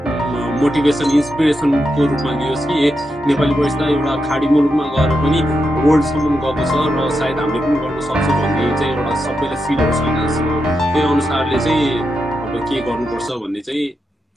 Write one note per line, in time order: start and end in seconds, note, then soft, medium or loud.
0.06 1.67 A#1 medium
0.06 0.28 D5 medium
0.20 0.42 A#5 medium
0.34 0.56 D4 medium
0.34 0.56 F4 medium
0.48 0.62 C4 soft
0.48 0.62 G4 medium
0.62 0.84 D4 medium
0.62 0.84 F4 medium
0.76 0.98 A#5 medium
0.90 1.11 D4 medium
0.90 1.11 F4 medium
1.04 1.25 A#5 medium
1.18 1.39 D5 medium
1.31 1.53 A#5 medium
1.45 1.66 F4 medium
1.59 1.72 A#5 medium
1.72 3.33 D2 medium
1.72 1.94 D5 medium
1.85 2.07 A#5 medium
1.99 2.21 D4 medium
1.99 2.21 F4 medium
2.13 2.27 C4 soft
2.13 2.27 G4 medium
2.28 2.50 D4 medium
2.28 2.50 F4 medium
2.42 2.63 A#5 medium
2.56 2.77 D4 medium
2.56 2.77 F4 medium
2.69 2.90 A#5 medium
2.83 3.04 D5 medium
2.96 3.18 A#5 medium
3.10 3.31 F4 medium
3.23 3.36 A#5 medium
3.37 4.93 C2 medium
3.37 3.58 D#5 medium
3.51 3.72 C6 medium
3.63 3.85 D#4 medium
3.63 3.85 G4 medium
3.77 3.90 D4 medium
3.77 3.90 A4 medium
3.91 4.12 D#4 medium
3.91 4.12 G4 medium
4.04 4.25 C6 medium
4.17 4.38 D#4 medium
4.17 4.38 G4 medium
4.31 4.52 C6 medium
4.44 4.65 D#5 medium
4.58 4.79 C6 medium
4.71 4.92 G4 medium
4.84 4.97 C6 medium
4.96 6.52 D#1 medium
4.96 6.52 D#2 medium
4.96 5.18 D#5 medium
5.10 5.32 C6 medium
5.23 5.45 D#4 medium
5.23 5.45 G4 medium
5.37 5.50 D4 medium
5.37 5.50 A4 medium
5.50 5.71 D#4 medium
5.50 5.71 G4 medium
5.63 5.84 C6 medium
5.77 5.98 D#4 medium
5.77 5.98 G4 medium
5.90 6.11 C6 medium
6.04 6.25 D#5 medium
6.17 6.38 C6 medium
6.31 6.51 G4 medium
6.44 6.57 C6 medium
6.56 8.11 F1 medium
6.56 8.12 F2 medium
6.56 6.78 D#5 medium
6.70 6.91 C6 loud
6.83 7.04 D#4 medium
6.83 7.04 A4 medium
6.96 7.09 D4 medium
6.96 7.09 A#4 medium
7.10 7.31 D#4 medium
7.10 7.31 A4 medium
7.23 7.44 C6 medium
7.36 7.57 D#4 medium
7.36 7.57 A4 medium
7.49 7.70 C6 medium
7.62 7.83 D#5 medium
7.75 7.96 C6 medium
7.89 8.10 A4 medium
8.03 8.16 C6 medium
8.14 9.73 G1 medium
8.14 9.74 G2 loud
8.14 8.37 D5 medium
8.29 8.51 A#5 loud
8.43 8.65 D4 medium
8.43 8.65 G4 medium
8.56 8.70 C4 medium
8.56 8.70 A4 medium
8.70 8.92 D4 medium
8.70 8.92 G4 medium
8.83 9.05 A#5 medium
8.97 9.18 D4 medium
8.97 9.18 G4 medium
9.11 9.32 A#5 medium
9.25 9.46 D5 medium
9.38 9.59 A#5 medium
9.51 9.73 G4 medium
9.65 9.78 A#5 medium
9.78 10.61 D#1 medium
9.78 10.61 D#2 loud
9.78 10.01 D#5 medium
9.92 10.15 C6 loud
10.07 10.29 D#4 medium
10.07 10.29 G4 medium
10.21 10.35 D4 medium
10.21 10.35 A4 medium
10.35 10.58 D#4 medium
10.35 10.58 G4 medium
10.50 10.64 C6 medium
10.64 11.51 F2 medium
10.64 10.87 D#5 medium
10.79 11.02 A5 loud
10.94 11.17 D#4 medium
10.94 11.18 G4 medium
11.09 11.24 D4 medium
11.09 11.24 A4 medium
11.24 11.48 D#4 medium
11.24 11.48 G4 medium
11.39 11.54 A5 medium
11.53 13.28 A#1 medium
11.53 13.28 A#2 medium
11.53 11.79 D5 medium
11.70 11.94 A#5 medium
11.85 12.09 D4 medium
11.85 12.09 F4 medium
12.00 12.15 C4 medium
12.00 12.15 G4 medium
12.16 12.40 D4 medium
12.16 12.40 F4 medium
12.31 12.55 A#5 medium
12.47 12.70 D4 medium
12.47 12.70 F4 medium
12.62 12.85 A#5 medium
12.76 13.00 D5 medium
12.92 13.15 A#5 medium
13.06 13.28 F4 medium
13.21 13.28 A#5 medium